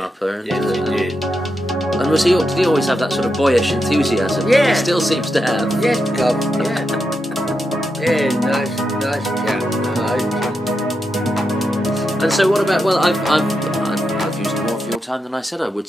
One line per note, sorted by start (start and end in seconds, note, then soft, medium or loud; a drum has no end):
0.50 4.25 F#2 medium
0.50 1.89 C#3 medium
0.50 1.90 F#3 medium
0.50 4.25 F#3 medium
0.50 0.84 G#3 medium
0.50 1.90 G#3 medium
0.50 0.84 C#4 medium
0.50 0.84 F#4 medium
0.50 1.90 F#4 medium
0.50 4.25 G#4 medium
0.50 0.84 C#5 medium
0.50 4.25 C#5 medium
0.50 0.84 F#5 medium
0.50 closed hi-hat medium
0.63 closed hi-hat soft
0.74 closed hi-hat medium
0.86 1.02 G#3 loud
0.86 1.02 C#4 medium
0.86 1.02 F#4 medium
0.86 1.02 C#5 medium
0.86 1.02 G#5 loud
0.86 closed hi-hat soft
0.98 closed hi-hat medium
1.10 closed hi-hat soft
1.22 1.46 G#3 medium
1.22 1.46 C#4 medium
1.22 1.46 F#4 medium
1.22 1.46 C#5 medium
1.22 1.46 F#5 medium
1.22 closed hi-hat medium
1.34 closed hi-hat soft
1.45 closed hi-hat medium
1.57 closed hi-hat soft
1.69 2.02 G#3 medium
1.69 2.02 C#4 medium
1.69 2.02 F#4 medium
1.69 2.02 C#5 medium
1.69 2.02 G#5 medium
1.69 closed hi-hat medium
1.81 closed hi-hat soft
1.92 2.37 C#3 medium
1.92 2.37 F#3 medium
1.92 2.37 G#3 medium
1.92 2.37 G#4 medium
1.92 closed hi-hat medium
2.04 2.37 G#3 medium
2.04 2.37 C#4 medium
2.04 2.37 F#4 medium
2.04 2.37 C#5 medium
2.04 2.37 E5 loud
2.04 closed hi-hat soft
2.16 closed hi-hat medium
2.28 closed hi-hat soft
2.39 3.66 C#3 medium
2.39 3.67 F#3 medium
2.39 2.73 G#3 medium
2.39 3.67 G#3 medium
2.39 2.73 C#4 medium
2.39 2.73 F#4 medium
2.39 3.68 F#4 medium
2.39 2.73 C#5 medium
2.39 2.72 F#5 medium
2.39 closed hi-hat medium
2.52 closed hi-hat soft
2.64 closed hi-hat medium
2.75 2.91 G#3 medium
2.75 2.91 C#4 medium
2.75 2.91 F#4 medium
2.75 2.91 C#5 medium
2.75 2.91 G#5 loud
2.75 closed hi-hat soft
2.87 closed hi-hat medium
2.99 closed hi-hat soft
3.11 3.35 G#3 medium
3.11 3.35 C#4 medium
3.11 3.35 F#4 medium
3.11 3.35 C#5 medium
3.11 3.35 F#5 medium
3.11 closed hi-hat medium
3.23 closed hi-hat soft
3.34 closed hi-hat medium
3.46 closed hi-hat soft
3.58 3.91 G#3 medium
3.58 3.91 C#4 medium
3.58 3.91 F#4 medium
3.58 3.91 C#5 medium
3.58 3.91 G#5 medium
3.58 closed hi-hat medium
3.69 3.82 C#3 medium
3.69 3.82 F#3 medium
3.69 3.82 G#3 medium
3.69 3.82 F#4 medium
3.69 closed hi-hat soft
3.82 closed hi-hat medium
3.93 4.26 G#3 medium
3.93 4.26 C#4 medium
3.93 4.26 F#4 medium
3.93 4.26 C#5 medium
3.93 4.26 E5 loud
3.93 closed hi-hat soft
4.05 closed hi-hat medium
4.17 closed hi-hat soft
4.28 5.67 C#3 medium
4.28 8.03 C#3 medium
4.28 5.68 E3 medium
4.28 8.03 E3 medium
4.28 14.95 G#3 medium
4.28 4.61 G#3 medium
4.28 5.68 G#3 medium
4.28 4.61 D#4 medium
4.28 4.61 E4 medium
4.28 8.03 C#5 medium
4.28 4.61 C#5 medium
4.28 4.61 D#5 medium
4.28 5.68 D#5 medium
4.28 closed hi-hat medium
4.41 closed hi-hat soft
4.53 closed hi-hat medium
4.64 4.80 G#3 medium
4.64 4.80 D#4 medium
4.64 4.80 E4 medium
4.64 4.80 C#5 medium
4.64 4.80 E5 loud
4.64 closed hi-hat soft
4.76 closed hi-hat medium
4.88 closed hi-hat soft
5.00 5.24 G#3 medium
5.00 5.24 D#4 medium
5.00 5.24 E4 medium
5.00 5.24 C#5 medium
5.00 5.24 D#5 medium
5.00 closed hi-hat medium
5.12 closed hi-hat soft
5.24 closed hi-hat medium
5.35 closed hi-hat soft
5.47 5.80 G#3 medium
5.47 5.80 D#4 medium
5.47 5.80 E4 medium
5.47 5.80 C#5 medium
5.47 5.80 E5 medium
5.47 closed hi-hat medium
5.59 closed hi-hat soft
5.70 6.15 C#3 medium
5.70 6.15 E3 medium
5.70 6.15 G#3 medium
5.70 closed hi-hat medium
5.82 6.15 G#3 medium
5.82 6.15 D#4 medium
5.82 6.15 E4 medium
5.82 6.15 C#5 medium
5.82 6.15 D#5 loud
5.82 closed hi-hat soft
5.94 closed hi-hat medium
6.06 closed hi-hat soft
6.17 7.44 C#3 medium
6.17 7.45 E3 medium
6.17 6.51 G#3 medium
6.17 7.45 G#3 medium
6.17 6.50 D#4 medium
6.17 6.50 E4 medium
6.17 6.51 C#5 medium
6.17 6.50 D#5 medium
6.17 7.46 D#5 medium
6.17 closed hi-hat medium
6.30 closed hi-hat soft
6.42 closed hi-hat medium
6.53 6.69 G#3 loud
6.53 6.69 D#4 medium
6.53 6.69 E4 medium
6.53 6.69 C#5 medium
6.53 6.69 E5 loud
6.53 closed hi-hat soft
6.65 closed hi-hat medium
6.77 closed hi-hat soft
6.89 7.13 G#3 medium
6.89 7.13 D#4 medium
6.89 7.13 E4 medium
6.89 7.13 C#5 medium
6.89 7.13 D#5 medium
6.89 closed hi-hat medium
7.00 closed hi-hat soft
7.12 closed hi-hat medium
7.24 closed hi-hat soft
7.36 7.51 G#3 medium
7.36 7.51 D#4 medium
7.36 7.51 E4 medium
7.36 7.51 C#5 medium
7.36 7.51 E5 medium
7.36 closed hi-hat medium
7.47 7.60 C#3 medium
7.47 7.60 E3 medium
7.47 7.60 G#3 medium
7.47 7.60 D#4 medium
7.47 closed hi-hat soft
7.60 closed hi-hat medium
7.71 7.87 G#3 medium
7.71 7.87 D#4 medium
7.71 7.87 E4 medium
7.71 7.87 C#5 medium
7.71 7.87 D#5 medium
7.71 closed hi-hat soft
7.83 closed hi-hat medium
7.95 closed hi-hat soft
8.06 11.81 G#2 medium
8.06 9.45 B2 medium
8.06 9.46 D#3 medium
8.06 8.40 G#3 medium
8.06 9.46 G#3 medium
8.06 8.40 B3 medium
8.06 11.81 D#4 medium
8.06 8.40 D#4 medium
8.06 9.46 D#4 medium
8.06 11.81 B4 medium
8.06 8.39 B4 medium
8.06 8.39 D#5 medium
8.06 closed hi-hat medium
8.19 closed hi-hat soft
8.30 closed hi-hat medium
8.42 8.58 G#3 medium
8.42 8.58 B3 medium
8.42 8.58 D#4 medium
8.42 8.58 B4 medium
8.42 8.58 F#5 loud
8.42 closed hi-hat soft
8.54 clap loud
8.54 closed hi-hat medium
8.66 closed hi-hat soft
8.78 9.02 G#3 medium
8.78 9.02 B3 medium
8.78 9.02 D#4 medium
8.78 9.02 B4 medium
8.78 9.02 D#5 medium
8.78 closed hi-hat medium
8.90 closed hi-hat soft
9.01 closed hi-hat medium
9.13 closed hi-hat soft
9.25 9.58 G#3 medium
9.25 9.58 B3 medium
9.25 9.58 D#4 medium
9.25 9.58 B4 medium
9.25 9.58 F#5 loud
9.25 closed hi-hat medium
9.37 closed hi-hat soft
9.48 9.93 B2 medium
9.48 9.93 D#3 medium
9.48 9.93 G#3 medium
9.48 9.93 F#4 medium
9.48 clap loud
9.48 closed hi-hat medium
9.60 9.93 G#3 medium
9.60 9.93 B3 medium
9.60 9.93 D#4 medium
9.60 9.93 B4 medium
9.60 9.93 C#5 loud
9.60 closed hi-hat soft
9.72 closed hi-hat medium
9.84 closed hi-hat soft
9.95 11.22 B2 medium
9.95 11.23 D#3 medium
9.95 10.28 G#3 medium
9.95 11.23 G#3 medium
9.95 10.28 B3 medium
9.95 10.28 D#4 medium
9.95 11.23 D#4 medium
9.95 10.28 B4 medium
9.95 10.28 D#5 medium
9.95 closed hi-hat medium
10.08 closed hi-hat soft
10.19 closed hi-hat medium
10.31 10.47 G#3 medium
10.31 10.47 B3 medium
10.31 10.47 D#4 medium
10.31 10.47 B4 medium
10.31 10.47 F#5 loud
10.31 closed hi-hat soft
10.43 clap loud
10.43 closed hi-hat medium
10.55 closed hi-hat soft
10.67 10.91 G#3 medium
10.67 10.91 B3 medium
10.67 10.91 D#4 medium
10.67 10.91 B4 medium
10.67 10.91 D#5 medium
10.67 closed hi-hat medium
10.79 closed hi-hat soft
10.90 closed hi-hat medium
11.02 closed hi-hat soft
11.14 11.46 G#3 medium
11.14 11.46 B3 medium
11.14 11.46 D#4 medium
11.14 11.46 B4 medium
11.14 11.46 F#5 medium
11.14 closed hi-hat medium
11.25 11.38 B2 medium
11.25 11.38 D#3 medium
11.25 11.38 G#3 medium
11.25 11.38 D#4 medium
11.25 closed hi-hat soft
11.37 clap loud
11.37 closed hi-hat medium
11.49 11.82 G#3 medium
11.49 11.82 B3 medium
11.49 11.82 D#4 medium
11.49 11.82 B4 medium
11.49 11.82 C#5 loud
11.49 closed hi-hat soft
11.61 closed hi-hat medium
11.73 closed hi-hat soft
11.84 13.23 C#3 medium
11.84 14.95 C#3 medium
11.84 13.24 E3 medium
11.84 14.95 E3 medium
11.84 12.17 G#3 medium
11.84 13.24 G#3 medium
11.84 12.17 D#4 medium
11.84 12.17 E4 medium
11.84 12.17 C#5 medium
11.84 14.95 C#5 medium
11.84 12.17 D#5 medium
11.84 13.24 D#5 medium
11.84 closed hi-hat medium
11.97 closed hi-hat soft
12.08 closed hi-hat medium
12.20 12.35 G#3 loud
12.20 12.35 D#4 medium
12.20 12.35 E4 medium
12.20 12.35 C#5 medium
12.20 12.35 E5 loud
12.20 closed hi-hat soft
12.32 clap loud
12.32 closed hi-hat medium
12.44 closed hi-hat soft
12.56 12.80 G#3 medium
12.56 12.80 D#4 medium
12.56 12.80 E4 medium
12.56 12.80 C#5 medium
12.56 12.80 D#5 medium
12.56 closed hi-hat medium
12.67 closed hi-hat soft
12.79 closed hi-hat medium
12.91 closed hi-hat soft
13.03 13.35 G#3 medium
13.03 13.35 D#4 medium
13.03 13.35 E4 medium
13.03 13.35 C#5 medium
13.03 13.35 E5 loud
13.03 closed hi-hat medium
13.15 closed hi-hat soft
13.26 13.71 C#3 medium
13.26 13.71 E3 medium
13.26 13.71 G#3 medium
13.26 clap loud
13.26 closed hi-hat medium
13.38 13.71 G#3 medium
13.38 13.71 D#4 medium
13.38 13.71 E4 medium
13.38 13.71 C#5 medium
13.38 13.71 D#5 loud
13.38 closed hi-hat soft
13.50 closed hi-hat medium
13.62 closed hi-hat soft
13.73 14.95 C#3 medium
13.73 14.95 E3 medium
13.73 14.06 G#3 medium
13.73 14.95 G#3 medium
13.73 14.06 D#4 medium
13.73 14.06 E4 medium
13.73 14.06 C#5 medium
13.73 14.06 D#5 medium
13.73 14.95 D#5 medium
13.73 closed hi-hat medium
13.85 closed hi-hat soft
13.97 closed hi-hat medium
14.09 14.25 G#3 loud
14.09 14.25 D#4 medium
14.09 14.25 E4 medium
14.09 14.25 C#5 medium
14.09 14.25 E5 loud
14.09 closed hi-hat soft
14.20 clap loud
14.20 closed hi-hat medium
14.33 closed hi-hat soft
14.45 14.69 G#3 medium
14.45 14.69 D#4 medium
14.45 14.69 E4 medium
14.45 14.69 C#5 medium
14.45 14.69 D#5 medium
14.45 closed hi-hat medium
14.56 closed hi-hat soft
14.68 closed hi-hat medium
14.80 closed hi-hat soft
14.92 14.95 G#3 medium
14.92 14.95 D#4 medium
14.92 14.95 E4 medium
14.92 14.95 C#5 medium
14.92 14.95 E5 medium
14.92 closed hi-hat medium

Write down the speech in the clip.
Harper? And, yes, uh, he and, did. and was he did he always have that sort of boyish enthusiasm? that Yeah. he still seems to have. Yes, Gov. Yeah. yeah, nice, nice chap. I liked him. And so, what about? Well, I've I've I've I've used more of your time than I said I would.